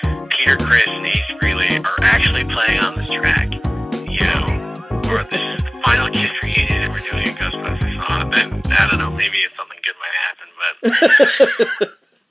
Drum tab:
HH |x-x-x-x-x-x-x-o-|x-x-x-x-x-x-x-o-|x-x-x-x-x-x-x-o-|x-x-x-x-x-x-x-o-|
SD |----o-------o---|----o-------o---|----o-------o---|----o-------o---|
FT |----------------|----------------|----------------|----------------|
BD |o-------o-o----o|o-------o-o---oo|o-------o-o----o|o-------o-----oo|

HH |----------------|
SD |o---------------|
FT |o---------------|
BD |----------------|